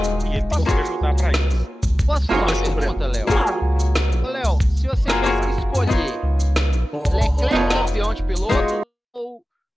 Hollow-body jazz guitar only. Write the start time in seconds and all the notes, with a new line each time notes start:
Already playing: G#3 D#4 F4 F#4 D#5
0.66 A#3 F4 F#4
0.70 G#4 C#5
2.29 A#3 F4 F#4
2.33 G#4 C#5
3.27 A#3 F4 F#4 G#4
3.32 C#5
5.08 A#3 F4 F#4 G#4 A#4
5.24 A#3 F4 F#4 G#4 C#5
5.87 B3 D#4 F4
5.92 A#4 C#5
7.51 B3 D#4 F4
7.55 A#4 C#5
8.49 G#3 D#4 F4
8.54 F#4 C#5